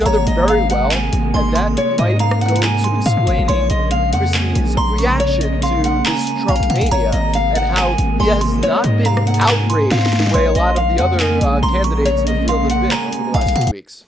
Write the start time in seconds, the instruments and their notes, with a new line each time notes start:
Already playing: string section G#3 A#3
0.01 closed hi-hat
0.06 808-style bass G#1, string section C3, steel-string acoustic guitar C#5, synth bell A#5, closed hi-hat
0.27 808-style bass G#1, steel-string acoustic guitar D#5, closed hi-hat
0.48 steel-string acoustic guitar F5, closed hi-hat
0.70 steel-string acoustic guitar F#5, closed hi-hat
0.91 steel-string acoustic guitar G#5, clap, closed hi-hat
1.13 808-style bass G#1, closed hi-hat
1.34 808-style bass G#1, synth bell G#5, steel-string acoustic guitar C6
1.55 synth bell C6, closed hi-hat
1.77 steel-string acoustic guitar C#5, closed hi-hat
1.98 808-style bass G#2, steel-string acoustic guitar D#5, closed hi-hat
2.19 steel-string acoustic guitar F5, synth bell A#5, closed hi-hat
2.31 cross-stick
2.41 steel-string acoustic guitar F#5, closed hi-hat
2.49 closed hi-hat
2.56 closed hi-hat
2.63 steel-string acoustic guitar G#5, clap, closed hi-hat
2.84 synth bell C6, closed hi-hat
3.06 808-style bass G#2, steel-string acoustic guitar F5, closed hi-hat
3.17 808-style bass G#2
3.27 808-style bass G#1, closed hi-hat
3.38 808-style bass G#1
3.48 808-style bass A#1, string section C#3, steel-string acoustic guitar C#5, synth bell C6, closed hi-hat
3.70 808-style bass A#1, steel-string acoustic guitar D#5, closed hi-hat
3.91 steel-string acoustic guitar F5, closed hi-hat
4.13 808-style bass F2, steel-string acoustic guitar F#5, closed hi-hat
4.34 steel-string acoustic guitar G#5, clap, closed hi-hat
4.55 808-style bass A#1, closed hi-hat
4.77 808-style bass A#1, synth bell A#5, steel-string acoustic guitar C6
4.98 synth bell C#6, closed hi-hat
5.20 steel-string acoustic guitar C#5, closed hi-hat
5.41 steel-string acoustic guitar D#5, closed hi-hat
5.62 steel-string acoustic guitar F5, synth bell C6, closed hi-hat
5.84 steel-string acoustic guitar F#5, closed hi-hat
6.06 steel-string acoustic guitar G#5, synth bell A#5, clap, closed hi-hat
6.27 closed hi-hat
6.48 808-style bass A#1, steel-string acoustic guitar F5, synth bell G#5, closed hi-hat
6.56 closed hi-hat
6.60 808-style bass A#1, closed hi-hat
6.70 808-style bass A#2, synth bell F#5, closed hi-hat, open hi-hat
6.76 closed hi-hat
6.81 808-style bass A#1, closed hi-hat
6.86 closed hi-hat
6.91 808-style bass G#1, string section C3 G#3 A#3, steel-string acoustic guitar C#5, synth bell A#5, closed hi-hat
7.12 808-style bass G#1, steel-string acoustic guitar D#5, closed hi-hat
7.34 steel-string acoustic guitar F5, closed hi-hat
7.55 steel-string acoustic guitar F#5, closed hi-hat
7.77 steel-string acoustic guitar G#5, clap, closed hi-hat
7.98 808-style bass G#1, closed hi-hat
8.20 808-style bass G#1, synth bell G#5, steel-string acoustic guitar C6
8.41 synth bell C6, closed hi-hat
8.63 steel-string acoustic guitar C#5, closed hi-hat
8.84 808-style bass G#2, steel-string acoustic guitar D#5, closed hi-hat
9.05 steel-string acoustic guitar F5, synth bell A#5, closed hi-hat
9.17 cross-stick
9.27 steel-string acoustic guitar F#5, closed hi-hat
9.34 closed hi-hat
9.41 closed hi-hat
9.48 steel-string acoustic guitar G#5, clap, closed hi-hat
9.70 synth bell C6, closed hi-hat
9.91 808-style bass G#2, steel-string acoustic guitar F5, snare, closed hi-hat
9.98 snare
10.06 snare
10.13 snare, closed hi-hat
10.20 snare
10.27 snare
10.34 808-style bass A#1, string section C#3 G#3 A#3, steel-string acoustic guitar C#5, synth bell C6, closed hi-hat
10.55 808-style bass A#1, steel-string acoustic guitar D#5, closed hi-hat
10.76 steel-string acoustic guitar F5, closed hi-hat
10.98 808-style bass F2, steel-string acoustic guitar F#5, closed hi-hat
11.20 steel-string acoustic guitar G#5, clap, closed hi-hat
11.41 808-style bass A#1, closed hi-hat
11.63 808-style bass A#1, synth bell A#5, steel-string acoustic guitar C6
11.84 synth bell C#6, closed hi-hat
12.05 steel-string acoustic guitar C#5, closed hi-hat
12.27 steel-string acoustic guitar D#5, closed hi-hat
12.48 steel-string acoustic guitar F5, synth bell C6, closed hi-hat
12.70 steel-string acoustic guitar F#5, closed hi-hat
12.91 steel-string acoustic guitar G#5, synth bell A#5, clap, closed hi-hat
13.13 closed hi-hat
13.34 808-style bass A#1, steel-string acoustic guitar F5, synth bell G#5, closed hi-hat
13.41 closed hi-hat
13.46 808-style bass A#1, closed hi-hat
13.56 808-style bass A#2, synth bell F#5, closed hi-hat, open hi-hat
13.61 closed hi-hat
13.67 808-style bass A#1, closed hi-hat